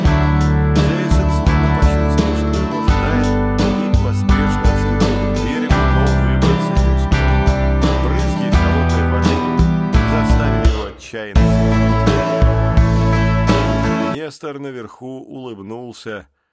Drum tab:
CC |--------|--------|--------|------x-|
HH |xxxxxxxx|xxxxxxxx|xxxxxxxx|xxxxxx--|
SD |--o---o-|--o---o-|--o---o-|--o-----|
BD |o--ooo--|o--ooo--|o--ooo--|o--oooo-|

CC |--------|
HH |o-o-o-o-|
SD |--o---o-|
BD |o--oo---|